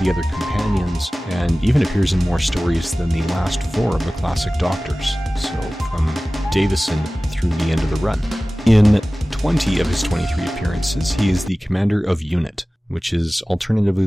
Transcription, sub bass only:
X:1
M:4/4
L:1/16
Q:1/4=167
K:Gm
V:1 name="Sub bass" clef=bass
z2 D,, z3 G,,,4 D,, z4 z | G,,,2 D,, z3 G,,,4- G,,, B,,, z4 | z2 D,, z3 G,,,4 z G,,, z4 | G,,,2 D,, z3 G,,,4- G,,, G,,, z4 |
z2 D,, z3 G,,,4 D,, z4 z | G,,,2 D,, z3 G,,,4- G,,, G,,, z4 | z2 D,, z3 G,,,2 G,,,8 | G,,,2 D,, z3 G,,,4- G,,, B,,, z4 |]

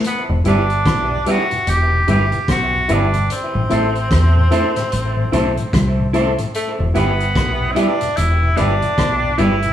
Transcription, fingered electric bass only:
X:1
M:4/4
L:1/16
Q:"Swing 16ths" 1/4=74
K:Em
V:1 name="Fingered electric bass" clef=bass
z E,,, G,,,2 B,,,2 z2 E,,,2 G,,, z B,,,2 G,,,2 | z A,,, A,,,2 E,,2 z2 A,,,2 B,,, z C,,3 z | z E,,, G,,,2 B,,,2 z2 E,,,2 G,,, z B,,,2 G,,,2 |]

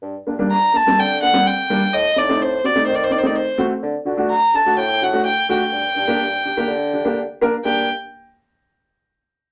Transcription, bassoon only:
X:1
M:4/4
L:1/8
Q:1/4=126
K:Gm
V:1 name="Bassoon" clef=bass
G,, G,,3 D,4 | A,, A,,3 E,4 | D, D,2 z A,,4 | G,, G,,3 D,4 |
G,, z6 z |]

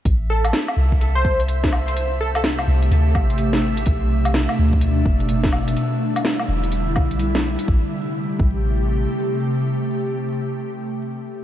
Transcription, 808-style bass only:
X:1
M:4/4
L:1/8
Q:"Swing 16ths" 1/4=126
K:Ador
V:1 name="808-style bass" clef=bass
A,,,2 z C,,4- C,,- | C,,3 C,, D,, A,,,3 | B,,,2 z D,,2 F,,,3 | z3 E,,,2 B,,,2 z |
A,,, z2 A,,,3 z2 | z8 |]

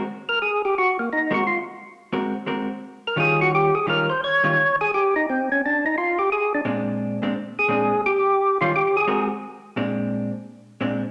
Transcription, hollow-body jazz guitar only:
X:1
M:4/4
L:1/8
Q:"Swing" 1/4=173
K:Bbdor
V:1 name="Hollow-body jazz guitar"
z6 z [A,C_GB] | z4 [A,C_GB] z [A,CGB] z | z2 [E,G,DF]3 z [E,G,DF] z | z [E,G,DF] z6 |
z6 [B,,A,C=D]2- | [B,,A,C=D] [B,,A,CD] z2 [B,,A,CD] z3 | z [E,G,DF] z2 [A,C_GB] z3 | [B,,A,C=D]3 z3 [B,,A,CD] z |]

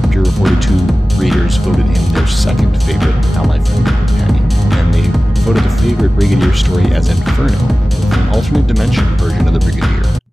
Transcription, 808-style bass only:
X:1
M:4/4
L:1/16
Q:1/4=141
K:G#m
V:1 name="808-style bass" clef=bass
z G,,, G,,, G,,, z G,,, G,,, G,,, z G,,, G,,, G,,, z G,,, G,,, G,,, | z G,,, G,,, G,,, z G,,, G,,, G,,, z G,,, G,,, G,,, z G,,, G,,, G,,, | z G,,, G,,, G,,, z G,,, G,,, G,,, z G,,, G,,, G,,, z G,,, G,,, G,,, | z G,,, G,,, G,,, z G,,, G,,, G,,, z G,,, G,,, G,,, z G,,, G,,, G,,, |
z G,,, G,,, G,,, z G,,, G,,, G,,, z G,,, G,,, G,,, z G,,, G,,, G,,, | z G,,, G,,, G,,, z G,,, G,,, G,,, z G,,, G,,, G,,, z G,,, G,,, G,,, |]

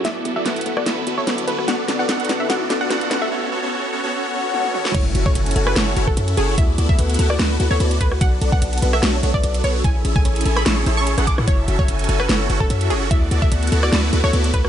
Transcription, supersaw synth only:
X:1
M:4/4
L:1/16
Q:"Swing 16ths" 1/4=147
K:F#m
V:1 name="Supersaw synth"
[B,EFAd]2 [B,EFAd] [B,EFAd] [B,EFAf]2 [B,EFAf]2 [B,EFAB]2 [B,EFAB] [B,EFAe] [B,EFAd]2 [B,EFAB]2 | [B,DFAd]2 [B,DFAd] [B,DFAd] [B,DFAf]2 [B,DFAf]2 [B,DFAd]2 [B,DFAd] [B,DFAd] [B,DFAf]2 [B,DFAf]2 | [B,CFAc]2 [B,CFAc] [B,CFAc] [B,CFAc]2 [B,CFAc] [B,CFAc] [B,CFAc]2 [B,CFAc]2 [B,CFAc]2 [B,CFAc]2 | [CEFAe]2 [CEFAe] [CEFAe] [CEFAg]2 [CEFAg]2 [CEFAc]2 [CEFAc] [CEFAf] [CEFAe]2 [CEFAc]2 |
[B,EFAd]2 [B,EFAd] [B,EFAd] [B,EFAf]2 [B,EFAf]2 [B,EFAB]2 [B,EFAB] [B,EFAe] [B,EFAd]2 [B,EFAB]2 | [B,DFAd]2 [B,DFAd] [B,DFAd] [B,DFAf]2 [B,DFAf]2 [B,DFAc]2 [B,DFAc] [B,DFAe] [B,DFAd]2 [B,DFAc]2 | [CEGAe]2 [CEGAe] [CEGAe] [CEGAg]2 [CEGAg]2 [CEGAc]2 [CEGAc]3 [CEGAf]2 [CEGAf] | [CEFAe]2 [CEFAe] [CEFAe] [CEFAg]2 [CEFAg]2 [CEFAc]2 [CEFAc] [CEFAf] [CEFAe]2 [CEFAc]2 |
[B,EFAd]2 [B,EFAd] [B,EFAd] [B,EFAf]2 [B,EFAf]2 [B,EFAB]2 [B,EFAB] [B,EFAe] [B,EFAd]2 [B,EFAB]2 |]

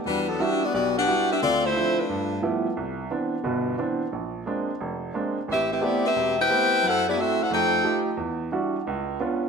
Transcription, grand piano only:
X:1
M:4/4
L:1/8
Q:"Swing" 1/4=177
K:Em
V:1 name="Grand piano"
E,,2 [G,DEF] z B,,,2 [G,DEF] z | D,,2 [=F,CDE] z G,,2 [F,G,A,B,E] z | C,,2 [E,B,CD] z [G,,,B,,]2 [E,B,CD] z | ^A,,,2 [^G,^A,^B,D] z ^E,,,2 [G,A,B,D] z |
A,,,2 [A,B,CG] z E,,,2 [A,B,CG] z | F,,2 [A,EF] z [=F,,A,]2 [A,_E=FG] z | E,,2 [G,DEF] z ^C,,2 [B,^CD^E] z |]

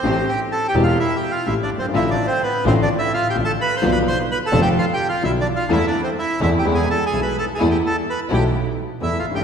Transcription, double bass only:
X:1
M:4/4
L:1/8
Q:1/4=127
K:Am
V:1 name="Double bass" clef=bass
A,,, z2 E,,, z2 A,,, G,,, | A,,, z2 A,,, z2 A,,, z | B,,, z2 F,,, z2 B,,, z | E,, z2 E,, E,, z B,,, z |
E,, z2 B,,, z2 E,, A,,, |]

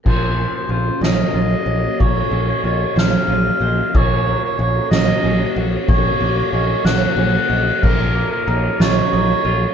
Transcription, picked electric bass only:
X:1
M:6/8
L:1/8
Q:3/8=62
K:Bbm
V:1 name="Picked electric bass" clef=bass
B,,,2 B,,, B,,, B,,, B,,, | B,,, B,,, B,,, B,,, B,,, B,,, | B,,,2 B,,, B,,, B,,, B,,, | B,,, B,,, B,,, B,,, B,,, B,,, |
B,,,2 B,,, B,,, B,,, B,,, |]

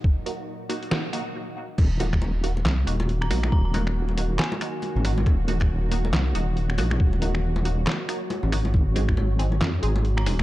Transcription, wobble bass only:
X:1
M:4/4
L:1/16
Q:"Swing 16ths" 1/4=138
K:Ebdor
V:1 name="Wobble bass" clef=bass
z16 | E,,,8 C,,2 E,,,4 B,,,2 | E,,,8 z4 z A,,,3 | E,,,8 C,,2 E,,,4 B,,,2 |
E,,,8 z4 z A,,,3 | A,,,8 F,,2 A,,,4 E,,,2 |]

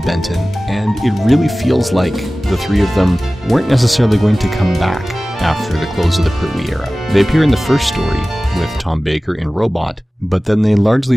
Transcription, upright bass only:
X:1
M:4/4
L:1/8
Q:"Swing" 1/4=190
K:F
V:1 name="Upright bass" clef=bass
F,, z G,,2 A,,2 _A,, z | G,,2 F,,2 C,,2 D,, z | F,,2 C,,2 C,, z E,,2 | _E,,2 B,, z _A,, z (3C, A,, _G,, |
B,,2 A,,2 E,, z F,,2 | D,,2 C,,2 B,,,2 A,,,2 | G,,,2 F,,,2 A,,,2 B,,,2 |]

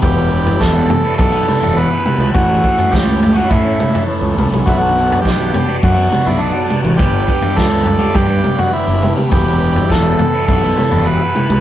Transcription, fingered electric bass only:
X:1
M:4/4
L:1/16
Q:1/4=104
K:Edor
V:1 name="Fingered electric bass" clef=bass
E,,,4 E,,,2 z2 B,,,2 z E,,,2 z2 C,, | A,,,2 z2 C,,4 A,,2 z3 C,, C,, B,,, | B,,,4 B,,,2 z2 F,,2 z B,,,2 z2 A,,, | G,,,2 z2 C,,4 G,,2 z3 F,,,2 z |
E,,,4 E,,,2 z2 B,,,2 z E,,,2 z2 C,, |]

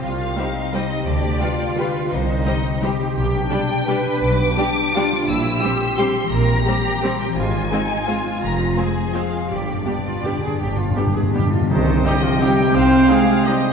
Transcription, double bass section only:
X:1
M:3/4
L:1/8
Q:1/4=169
K:Cphr
V:1 name="Double bass section" clef=bass
C,,2 z4 | =D,,2 z4 | C,,2 z4 | [K:Cm] =B,,,2 z4 |
=B,,,2 z4 | B,,,2 z4 | B,,,2 z4 | A,,,2 z4 |
F,,,2 z4 | G,,,2 z4 | G,,,2 z4 | C,,2 z4 |
C,,2 z4 |]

